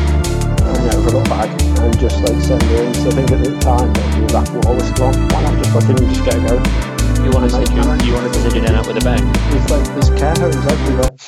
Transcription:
Already playing: D2 D3 F3 A3 D4 F4 F5
0.07 closed hi-hat, cabasa
0.24 D1, open hi-hat, cabasa
0.41 closed hi-hat, cabasa
0.58 A1 E4 E5, kick, closed hi-hat, cabasa
0.75 closed hi-hat, cabasa
0.92 A1, closed hi-hat, cabasa
1.09 A1, closed hi-hat, cabasa
1.25 D2, snare, closed hi-hat, cabasa
1.42 closed hi-hat, cabasa
1.59 D2 D4 D5, open hi-hat, cabasa
1.76 closed hi-hat, cabasa
1.93 D2 G3, kick, closed hi-hat, cabasa
2.10 closed hi-hat, cabasa
2.27 D2, closed hi-hat, cabasa
2.44 closed hi-hat, cabasa
2.60 D2, snare, closed hi-hat, cabasa
2.77 closed hi-hat, cabasa
2.94 D2, open hi-hat, cabasa
3.11 closed hi-hat, cabasa
3.28 D2, kick, closed hi-hat, cabasa
3.45 closed hi-hat, cabasa
3.61 D2, closed hi-hat, cabasa
3.78 D2, closed hi-hat, cabasa
3.95 D2, snare, closed hi-hat, cabasa
4.12 closed hi-hat, cabasa
4.29 D2, open hi-hat, cabasa
4.46 closed hi-hat, cabasa
4.62 A1 C3 G3 A3 E4 E5, kick, closed hi-hat, cabasa
4.79 closed hi-hat, cabasa
4.96 A1, closed hi-hat, cabasa
5.13 closed hi-hat, cabasa
5.30 A1, snare, closed hi-hat, cabasa
5.47 closed hi-hat, cabasa
5.64 A2, open hi-hat, cabasa
5.81 closed hi-hat, cabasa
5.97 E1 C4 C5, kick, closed hi-hat, cabasa
6.14 closed hi-hat, cabasa
6.31 E1, closed hi-hat, cabasa
6.48 E1, closed hi-hat, cabasa
6.65 A1, snare, closed hi-hat, cabasa
6.82 closed hi-hat, cabasa
6.98 A1 B3 B4, open hi-hat, cabasa
7.15 closed hi-hat, cabasa
7.32 A1, kick, closed hi-hat, cabasa
7.49 closed hi-hat, cabasa
7.66 A1, closed hi-hat, cabasa
7.83 closed hi-hat, cabasa
8.00 A1, snare, closed hi-hat, cabasa
8.17 closed hi-hat, cabasa
8.33 A1, open hi-hat, cabasa
8.50 closed hi-hat, cabasa
8.67 A1, kick, closed hi-hat, cabasa
8.84 closed hi-hat, cabasa
9.01 A1, closed hi-hat, cabasa
9.18 A1, closed hi-hat, cabasa
9.34 A1, snare, closed hi-hat, cabasa
9.51 closed hi-hat, cabasa
9.68 A1, open hi-hat, cabasa
9.85 closed hi-hat, cabasa
10.02 C2 B3 C4 G4 G5, kick, closed hi-hat, cabasa
10.19 closed hi-hat, cabasa
10.36 C2 G3, closed hi-hat, cabasa
10.52 closed hi-hat, cabasa
10.69 C2 B3, snare, closed hi-hat, cabasa
10.86 closed hi-hat, cabasa
11.03 G1 C4, open hi-hat, cabasa

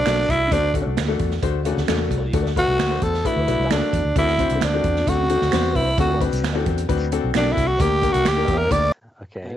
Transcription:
Already playing: D4
0.06 B1 A3 D4 F#4 A4, finger snap, snare, closed hi-hat
0.29 C2 E4, kick, closed hi-hat
0.52 D2 A3 D4 F#4 C5, kick, closed hi-hat
0.74 A3 D4 F#4 A4, kick, closed hi-hat
0.86 C2
0.97 D2, finger snap, snare, closed hi-hat
1.08 A3 D4 F#4 A4
1.19 E2, kick, closed hi-hat
1.31 snare
1.43 D2 A3 D4 F#4 C5, kick, closed hi-hat
1.65 A3 D4 F#4 A4, closed hi-hat
1.77 D2, snare
1.88 E2 A3 D4 F#4 A4, finger snap, snare, closed hi-hat
2.11 C2, kick, closed hi-hat
2.33 D2 A3 D4 F#4 A4, kick, closed hi-hat
2.46 snare
2.56 A3 D4 F#4 B4, kick, closed hi-hat
2.68 C2
2.79 D2, finger snap, snare, closed hi-hat
2.91 A3 D4 F#4 C5
3.02 E2 A4, kick, closed hi-hat
3.14 snare
3.25 A3 D4 E4 F#4 B4, kick, closed hi-hat
3.36 D2
3.48 B1 A3 D4 F#4 B4, closed hi-hat
3.59 C2
3.70 D2 A3 D4 F#4 A4, finger snap, snare, closed hi-hat
3.93 E2, kick, closed hi-hat
4.05 D2
4.16 D2 C4 D4 E4 F#4 A4, kick, closed hi-hat
4.27 snare
4.38 C4 D4 F#4 C5, kick, closed hi-hat
4.49 C2, closed hi-hat
4.61 D2 D4, finger snap, snare, closed hi-hat
4.73 C4 D4 F#4 A4
4.84 E2, kick, closed hi-hat
4.96 snare
5.07 D2 C4 D4 F#4 A4, kick, closed hi-hat
5.29 C4 D4 F#4 A4, closed hi-hat
5.41 D2, snare
5.52 E2 C4 D4 F#4 C5, finger snap, snare, closed hi-hat
5.75 C2 E4, kick, open hi-hat
5.98 D2 C4 D4 F#4 A4, kick, closed hi-hat
6.21 C4 D4 F#4 B4, kick, closed hi-hat
6.33 C2, closed hi-hat
6.44 D2, finger snap, snare, closed hi-hat
6.55 C4 D4 F#4 A4
6.66 E2, kick, closed hi-hat
6.78 closed hi-hat
6.89 D2 C4 D4 F#4 B4, kick, closed hi-hat
7.12 C4 D4 F#4 A4, closed hi-hat
7.24 B1
7.34 B1 C4 D4 F#4 G4, finger snap, snare, closed hi-hat
7.41 A4
7.52 E4
7.57 C2, kick, closed hi-hat
7.67 F#4
7.80 D2 A#3 D4 G4 A#4, kick, closed hi-hat
8.02 A#3 D4 G4 A#4, kick, closed hi-hat
8.12 C2 F#4, closed hi-hat
8.25 D2 G4, finger snap, snare, closed hi-hat
8.37 A#3 D4 G4 A#4
8.48 E2, kick, closed hi-hat
8.58 A#4
8.71 D2 A#3 D4 G4 A#4 D5, kick, closed hi-hat

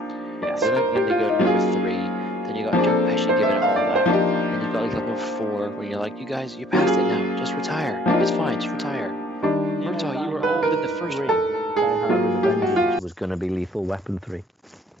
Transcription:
Already playing: F3 A#3 D4 D#4 G4
0.43 D5
0.62 C5
0.76 A#4
0.95 G4
1.10 F4
1.29 D#4
1.39 F#3 A#3 C#4
1.45 F4 G#4
2.73 F3 A#3 C4
2.78 D4 G#4
2.87 A4
3.29 C5
3.43 E5
3.62 F5
3.76 D5
3.95 C5
4.06 F3 A#3 D4
4.11 D#4 G4
6.73 F#3 A#3 C#4
6.78 F4 G4
6.87 G#4
8.06 F3 A#3
8.10 D4 D#4 F4
8.20 G4
9.42 D#3 G3 D4
10.43 B4
10.63 A#4
11.29 A4
11.77 G#4
12.09 F#3 A#3 F4
12.43 G4
12.62 F#4
12.76 F4

